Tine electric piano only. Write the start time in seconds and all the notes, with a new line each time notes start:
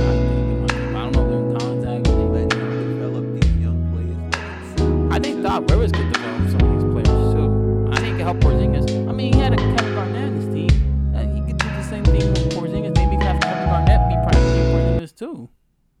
Already playing: B2 A3 C#4 E4 B4
1.13 B2 A3 C#4 E4
1.18 B4
2.04 B2 A3 C#4 D#4
2.08 A4
2.14 E4
4.77 B3 D#4 E4 F#4
4.81 G#4
6.58 E3 B3 D#4 F#4
6.63 G#4
7.04 G#2 G#3 C4 F#4
7.08 A4
8.40 G#2 G#3 C4 F#4
8.44 C5
9.30 G#2 G#3 C4 F#4
9.35 G#4
12.03 C#3 G#3 D#4 E4
12.08 B4
12.97 G#5
13.42 E5 F#5
13.67 G#5
13.88 F#5
14.12 E5
14.31 B2 A3 C#4 E4
14.35 B4